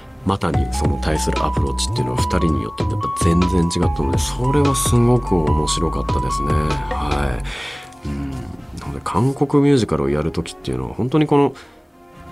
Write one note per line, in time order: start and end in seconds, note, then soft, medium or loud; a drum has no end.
0.54 0.76 B1 loud
0.54 0.71 F#5 loud
0.54 kick loud
0.54 closed hi-hat medium
0.74 0.84 D2 loud
0.74 1.13 G#5 medium
0.84 1.54 B1 loud
0.84 kick loud
0.84 closed hi-hat medium
1.15 1.33 A5 medium
1.15 closed hi-hat medium
1.36 1.94 B5 medium
1.36 snare loud
1.36 closed hi-hat medium
1.57 1.89 B1 loud
1.57 kick medium
1.67 closed hi-hat medium
1.87 2.17 B2 loud
1.87 closed hi-hat medium
1.98 2.15 A5 medium
1.98 closed hi-hat medium
2.18 2.51 C#2 loud
2.18 2.35 B5 loud
2.18 kick loud
2.18 closed hi-hat medium
2.39 2.78 C#6 medium
2.49 2.59 F2 loud
2.49 closed hi-hat medium
2.80 3.00 G#2 loud
2.80 2.97 B5 medium
2.80 kick loud
2.80 snare medium
2.80 closed hi-hat medium
2.90 closed hi-hat medium
3.01 3.18 C#6 medium
3.21 3.43 C#2 loud
3.21 3.39 C#6 medium
3.21 kick medium
3.21 closed hi-hat medium
3.41 3.53 B1 loud
3.41 3.80 B5 medium
3.41 snare loud
3.52 3.62 C#2 loud
3.63 closed hi-hat medium
3.83 4.05 F#1 loud
3.83 4.00 G#5 loud
3.83 kick loud
3.83 closed hi-hat medium
4.03 4.13 F#2 loud
4.03 4.42 A5 medium
4.13 4.56 F#1 loud
4.13 kick loud
4.13 closed hi-hat medium
4.44 4.62 B5 medium
4.44 closed hi-hat medium
4.55 4.72 F#2 loud
4.65 5.23 C#6 medium
4.65 snare loud
4.65 closed hi-hat medium
4.70 4.85 F#1 loud
4.85 5.28 F#1 loud
4.85 kick medium
4.95 closed hi-hat medium
5.16 closed hi-hat medium
5.26 5.38 A1 loud
5.26 5.44 A5 medium
5.26 closed hi-hat medium
5.37 5.47 F#1 loud
5.47 5.79 F#1 loud
5.47 5.65 B5 medium
5.47 kick loud
5.47 closed hi-hat medium
5.67 6.06 C#6 medium
5.77 6.07 A1 loud
5.77 closed hi-hat medium
6.08 6.48 F#1 loud
6.08 6.26 B5 medium
6.08 kick loud
6.08 snare medium
6.08 closed hi-hat medium
6.19 closed hi-hat medium
6.29 6.47 C#6 loud
6.50 6.92 F#1 loud
6.50 6.67 C#6 medium
6.50 kick medium
6.50 closed hi-hat medium
6.70 6.87 A5 medium
6.70 snare loud
6.91 7.03 C#2 medium
6.91 7.08 F#5 medium
6.91 cross-stick loud
6.91 open hi-hat medium
7.01 7.11 F#1 loud
7.11 7.50 F#1 loud
7.11 7.31 F#5 medium
7.11 snare loud
7.11 floor tom loud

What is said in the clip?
またにその対するアプローチっていうのは2人によってやっぱ全然違ったのでそれはすごく面白かったですね。はい。うん。なので韓国ミュージカルをやる時っていうのは本当にこの